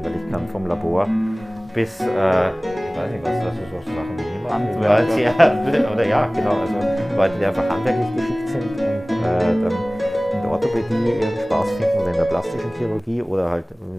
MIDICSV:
0, 0, Header, 1, 2, 480
1, 0, Start_track
1, 0, Tempo, 657174
1, 26, Time_signature, 3, 2, 24, 8
1, 1466, Tempo, 624350
1, 3866, Tempo, 609137
1, 10065, End_track
2, 0, Start_track
2, 0, Title_t, "Nylon-string guitar"
2, 0, Program_c, 0, 24
2, 25, Note_on_c, 0, 64, 66
2, 30, Note_on_c, 0, 40, 47
2, 31, Note_on_c, 0, 56, 36
2, 223, Note_off_c, 0, 40, 0
2, 276, Note_on_c, 0, 42, 45
2, 468, Note_off_c, 0, 42, 0
2, 514, Note_on_c, 0, 44, 44
2, 708, Note_off_c, 0, 44, 0
2, 765, Note_on_c, 0, 45, 45
2, 953, Note_off_c, 0, 45, 0
2, 967, Note_off_c, 0, 64, 0
2, 997, Note_on_c, 0, 44, 46
2, 1187, Note_off_c, 0, 44, 0
2, 1234, Note_on_c, 0, 42, 41
2, 1420, Note_off_c, 0, 42, 0
2, 1438, Note_off_c, 0, 56, 0
2, 1458, Note_on_c, 0, 66, 74
2, 1464, Note_on_c, 0, 47, 51
2, 1465, Note_on_c, 0, 59, 37
2, 1657, Note_off_c, 0, 47, 0
2, 1692, Note_off_c, 0, 66, 0
2, 1709, Note_on_c, 0, 51, 49
2, 1709, Note_on_c, 0, 68, 69
2, 1900, Note_off_c, 0, 51, 0
2, 1937, Note_off_c, 0, 68, 0
2, 1944, Note_on_c, 0, 70, 69
2, 1953, Note_on_c, 0, 54, 54
2, 2047, Note_off_c, 0, 70, 0
2, 2050, Note_on_c, 0, 68, 61
2, 2142, Note_off_c, 0, 54, 0
2, 2184, Note_on_c, 0, 49, 50
2, 2376, Note_off_c, 0, 49, 0
2, 2393, Note_off_c, 0, 59, 0
2, 2403, Note_off_c, 0, 68, 0
2, 2421, Note_on_c, 0, 61, 39
2, 2422, Note_on_c, 0, 66, 67
2, 2427, Note_on_c, 0, 46, 55
2, 2537, Note_off_c, 0, 66, 0
2, 2540, Note_on_c, 0, 64, 72
2, 2619, Note_off_c, 0, 46, 0
2, 2657, Note_on_c, 0, 49, 45
2, 2853, Note_off_c, 0, 49, 0
2, 2874, Note_off_c, 0, 61, 0
2, 2889, Note_off_c, 0, 64, 0
2, 2894, Note_on_c, 0, 63, 74
2, 2903, Note_on_c, 0, 47, 53
2, 3097, Note_off_c, 0, 47, 0
2, 3131, Note_off_c, 0, 63, 0
2, 3138, Note_on_c, 0, 68, 67
2, 3140, Note_on_c, 0, 51, 51
2, 3335, Note_off_c, 0, 51, 0
2, 3373, Note_off_c, 0, 68, 0
2, 3376, Note_on_c, 0, 66, 63
2, 3389, Note_on_c, 0, 49, 52
2, 3581, Note_off_c, 0, 49, 0
2, 3631, Note_on_c, 0, 51, 53
2, 3727, Note_off_c, 0, 66, 0
2, 3750, Note_on_c, 0, 64, 68
2, 3820, Note_off_c, 0, 51, 0
2, 3866, Note_on_c, 0, 63, 71
2, 3867, Note_off_c, 0, 64, 0
2, 3871, Note_on_c, 0, 47, 51
2, 3985, Note_off_c, 0, 63, 0
2, 3992, Note_on_c, 0, 64, 65
2, 4059, Note_off_c, 0, 47, 0
2, 4094, Note_off_c, 0, 64, 0
2, 4098, Note_on_c, 0, 66, 66
2, 4106, Note_on_c, 0, 44, 52
2, 4296, Note_off_c, 0, 44, 0
2, 4329, Note_off_c, 0, 66, 0
2, 4337, Note_on_c, 0, 61, 76
2, 4345, Note_on_c, 0, 42, 57
2, 4348, Note_on_c, 0, 58, 42
2, 4537, Note_off_c, 0, 42, 0
2, 4571, Note_off_c, 0, 61, 0
2, 4583, Note_on_c, 0, 64, 74
2, 4588, Note_on_c, 0, 46, 55
2, 4780, Note_off_c, 0, 46, 0
2, 4816, Note_off_c, 0, 64, 0
2, 4823, Note_on_c, 0, 66, 73
2, 4837, Note_on_c, 0, 49, 59
2, 4944, Note_off_c, 0, 66, 0
2, 4949, Note_on_c, 0, 64, 63
2, 5024, Note_off_c, 0, 49, 0
2, 5067, Note_off_c, 0, 64, 0
2, 5072, Note_on_c, 0, 63, 72
2, 5076, Note_on_c, 0, 44, 56
2, 5188, Note_off_c, 0, 63, 0
2, 5191, Note_on_c, 0, 61, 69
2, 5263, Note_off_c, 0, 44, 0
2, 5274, Note_off_c, 0, 58, 0
2, 5307, Note_off_c, 0, 61, 0
2, 5316, Note_on_c, 0, 41, 58
2, 5318, Note_on_c, 0, 59, 43
2, 5319, Note_on_c, 0, 63, 85
2, 5412, Note_off_c, 0, 63, 0
2, 5415, Note_on_c, 0, 61, 73
2, 5504, Note_off_c, 0, 41, 0
2, 5535, Note_on_c, 0, 53, 62
2, 5732, Note_off_c, 0, 53, 0
2, 5760, Note_off_c, 0, 59, 0
2, 5762, Note_off_c, 0, 61, 0
2, 5771, Note_on_c, 0, 61, 88
2, 5779, Note_on_c, 0, 42, 59
2, 5780, Note_on_c, 0, 58, 46
2, 5893, Note_on_c, 0, 64, 73
2, 5899, Note_off_c, 0, 61, 0
2, 5975, Note_off_c, 0, 42, 0
2, 6020, Note_off_c, 0, 64, 0
2, 6021, Note_on_c, 0, 46, 56
2, 6025, Note_on_c, 0, 66, 82
2, 6143, Note_on_c, 0, 63, 76
2, 6145, Note_off_c, 0, 66, 0
2, 6217, Note_off_c, 0, 46, 0
2, 6265, Note_off_c, 0, 63, 0
2, 6270, Note_on_c, 0, 64, 83
2, 6273, Note_on_c, 0, 47, 60
2, 6462, Note_off_c, 0, 47, 0
2, 6496, Note_on_c, 0, 49, 61
2, 6609, Note_on_c, 0, 63, 73
2, 6612, Note_off_c, 0, 64, 0
2, 6690, Note_off_c, 0, 49, 0
2, 6736, Note_off_c, 0, 63, 0
2, 6740, Note_on_c, 0, 61, 75
2, 6743, Note_on_c, 0, 47, 62
2, 6935, Note_off_c, 0, 47, 0
2, 6972, Note_off_c, 0, 61, 0
2, 6985, Note_on_c, 0, 64, 84
2, 6992, Note_on_c, 0, 46, 62
2, 7101, Note_off_c, 0, 64, 0
2, 7104, Note_on_c, 0, 66, 73
2, 7182, Note_off_c, 0, 46, 0
2, 7191, Note_off_c, 0, 58, 0
2, 7226, Note_off_c, 0, 66, 0
2, 7232, Note_on_c, 0, 69, 91
2, 7235, Note_on_c, 0, 61, 48
2, 7239, Note_on_c, 0, 45, 67
2, 7427, Note_off_c, 0, 45, 0
2, 7461, Note_off_c, 0, 69, 0
2, 7466, Note_on_c, 0, 44, 54
2, 7470, Note_on_c, 0, 71, 78
2, 7659, Note_off_c, 0, 44, 0
2, 7698, Note_off_c, 0, 71, 0
2, 7701, Note_on_c, 0, 73, 96
2, 7705, Note_on_c, 0, 42, 63
2, 7820, Note_on_c, 0, 71, 88
2, 7824, Note_off_c, 0, 73, 0
2, 7897, Note_off_c, 0, 42, 0
2, 7949, Note_on_c, 0, 44, 65
2, 8140, Note_off_c, 0, 44, 0
2, 8160, Note_off_c, 0, 61, 0
2, 8169, Note_off_c, 0, 71, 0
2, 8190, Note_on_c, 0, 64, 45
2, 8193, Note_on_c, 0, 70, 96
2, 8199, Note_on_c, 0, 46, 64
2, 8297, Note_off_c, 0, 70, 0
2, 8300, Note_on_c, 0, 68, 88
2, 8386, Note_off_c, 0, 46, 0
2, 8416, Note_off_c, 0, 68, 0
2, 8419, Note_on_c, 0, 71, 86
2, 8424, Note_on_c, 0, 49, 62
2, 8537, Note_off_c, 0, 71, 0
2, 8540, Note_on_c, 0, 70, 74
2, 8617, Note_off_c, 0, 49, 0
2, 8638, Note_off_c, 0, 64, 0
2, 8661, Note_off_c, 0, 70, 0
2, 8664, Note_on_c, 0, 69, 95
2, 8665, Note_on_c, 0, 63, 44
2, 8672, Note_on_c, 0, 47, 69
2, 8771, Note_off_c, 0, 69, 0
2, 8774, Note_on_c, 0, 73, 85
2, 8861, Note_off_c, 0, 47, 0
2, 8887, Note_off_c, 0, 73, 0
2, 8890, Note_on_c, 0, 71, 89
2, 8897, Note_on_c, 0, 44, 58
2, 9017, Note_off_c, 0, 71, 0
2, 9024, Note_on_c, 0, 75, 79
2, 9092, Note_off_c, 0, 44, 0
2, 9136, Note_on_c, 0, 73, 92
2, 9143, Note_on_c, 0, 42, 64
2, 9144, Note_off_c, 0, 75, 0
2, 9261, Note_off_c, 0, 73, 0
2, 9274, Note_on_c, 0, 71, 78
2, 9336, Note_off_c, 0, 42, 0
2, 9384, Note_off_c, 0, 71, 0
2, 9387, Note_on_c, 0, 73, 98
2, 9391, Note_on_c, 0, 40, 57
2, 9507, Note_off_c, 0, 73, 0
2, 9522, Note_on_c, 0, 71, 82
2, 9581, Note_off_c, 0, 40, 0
2, 9594, Note_off_c, 0, 63, 0
2, 9626, Note_on_c, 0, 69, 88
2, 9629, Note_off_c, 0, 71, 0
2, 9632, Note_on_c, 0, 64, 46
2, 9633, Note_on_c, 0, 40, 61
2, 9739, Note_off_c, 0, 69, 0
2, 9742, Note_on_c, 0, 68, 86
2, 9821, Note_off_c, 0, 40, 0
2, 9869, Note_on_c, 0, 52, 54
2, 10058, Note_off_c, 0, 52, 0
2, 10065, Note_off_c, 0, 64, 0
2, 10065, Note_off_c, 0, 68, 0
2, 10065, End_track
0, 0, End_of_file